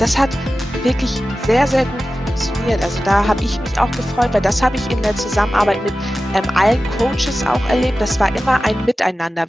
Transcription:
Already playing: F1 C3 F3 A3 C4 E4 F4 A4 E5
0.04 F3, muted clean electric guitar stroke, kick, closed hi-hat
0.18 C4 E4 A4
0.32 F1 C4 E4 A4, closed hi-hat
0.46 C4 E4 F4 C5, kick
0.60 muted clean electric guitar stroke, snare, clap, closed hi-hat
0.74 F3 C4 E4 F4 A4
0.88 C2 C4 E4 A4, kick, closed hi-hat
1.02 E4, muted clean electric guitar stroke
1.16 A4, muted clean electric guitar stroke, closed hi-hat
1.30 F5, muted clean electric guitar stroke
1.43 F1 F3 C4 E4 A4, closed hi-hat
1.57 C4 E4 A4
1.71 E4, snare, clap, closed hi-hat
1.85 A4, muted clean electric guitar stroke
1.99 F1 C4 D4 E4 A4 F5, closed hi-hat
2.13 muted clean electric guitar stroke
2.27 F3 C4 E4 F4 A4, muted clean electric guitar stroke, kick, closed hi-hat
2.41 C4 E4 A4
2.54 F1 C4 E4 A4, closed hi-hat
2.68 C4 E4 F4 A4, muted clean electric guitar stroke, kick
2.82 muted clean electric guitar stroke, snare, clap, closed hi-hat
2.96 F3 C4 E4 A4
3.10 C2 C4 E4 A4, kick, closed hi-hat
3.24 C4 E4 F4 A4, muted clean electric guitar stroke
3.38 A4, muted clean electric guitar stroke, kick, closed hi-hat
3.52 F5, muted clean electric guitar stroke
3.66 F1 F3 C4 E4 A4, kick, closed hi-hat
3.80 C4 E4 A4
3.94 E4, snare, clap, closed hi-hat
4.07 A4, muted clean electric guitar stroke
4.21 F1 F5, closed hi-hat
4.35 muted clean electric guitar stroke
4.49 E3 G3 C4 E4 G4 B4, muted clean electric guitar stroke, kick, closed hi-hat
4.63 B3 E4 G4 B4
4.77 C2 C4 E4 G4 B4, closed hi-hat
4.91 C4 E4 G4 B4, kick
5.05 muted clean electric guitar stroke, snare, clap, closed hi-hat
5.18 E3 C4 E4 G4 B4
5.32 G2 B3 E4 G4 B4, kick, closed hi-hat
5.46 C4, muted clean electric guitar stroke
5.60 G4, muted clean electric guitar stroke, closed hi-hat
5.74 E5, muted clean electric guitar stroke
5.88 C2 E3 E4 G4 B4, closed hi-hat
6.02 B3 E4 G4 B4
6.16 C4, snare, clap, closed hi-hat
6.30 G4, muted clean electric guitar stroke
6.43 C2 E4 G4 B4 E5, closed hi-hat
6.58 muted clean electric guitar stroke
6.71 E3 C4 E4 G4 A4, muted clean electric guitar stroke, kick, closed hi-hat
6.85 B3 E4 G4 B4
6.99 C2 C4 E4 G4 B4, closed hi-hat
7.13 C4 E4 G4 B4, kick
7.27 muted clean electric guitar stroke, snare, clap, closed hi-hat
7.40 E3 E4 G4 B4
7.54 G2 B3 E4 G4 B4, kick, closed hi-hat
7.69 C4 E4 G4 A4, muted clean electric guitar stroke
7.83 G4, muted clean electric guitar stroke, kick, closed hi-hat
7.96 E5, muted clean electric guitar stroke
8.10 C2 E3 E4 G4 B4, kick, closed hi-hat
8.24 B3 E4 G4 B4
8.38 C4, snare, clap, closed hi-hat
8.52 G4, muted clean electric guitar stroke
8.66 C2 E5, closed hi-hat
8.80 muted clean electric guitar stroke

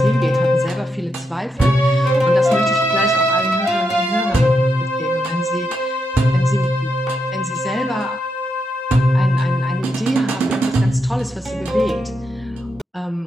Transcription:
Already playing: C3 C5
0.07 C4
0.13 C4
0.22 C4, darbuka ka
0.28 C4
0.34 C4
0.44 C4
0.68 riq, darbuka tek
1.14 riq, darbuka tek
1.59 C3 C#4 C#5, riq, darbuka dum
2.04 C4 C5, riq, darbuka ka
2.14 C#4
2.20 C4 C5
2.45 F5
2.51 E4 E5, riq, darbuka tek
2.59 E4
2.66 E4
2.75 E4
2.82 E4
2.90 E4
2.96 E4, riq
3.05 E4
3.13 E4
3.21 E4
3.28 E4
3.39 E4
3.43 E4, riq, darbuka ka
3.52 E4
3.59 G5
3.64 F4 F5
3.86 F4 F5
4.25 C#5
4.33 C3 C4 C5, riq, darbuka dum
4.80 darbuka ka
5.25 riq, darbuka tek
5.71 riq, darbuka tek
6.16 C3, riq, darbuka dum
6.62 riq, darbuka ka
7.07 riq, darbuka tek
7.53 riq, darbuka ka
8.00 riq, darbuka ka
8.91 C3, riq, darbuka dum
9.37 riq, darbuka ka
9.83 riq, darbuka tek
9.94 riq, darbuka ka
10.06 riq, darbuka tek
10.16 riq, darbuka ka
10.29 riq, darbuka tek
10.40 riq, darbuka ka
10.51 riq, darbuka tek
10.62 riq, darbuka ka
10.73 C2 C3, riq, darbuka dum
11.19 riq
11.45 C#4
11.65 C4, riq, darbuka tek
11.80 C4
11.89 A#3
12.56 riq, darbuka ka

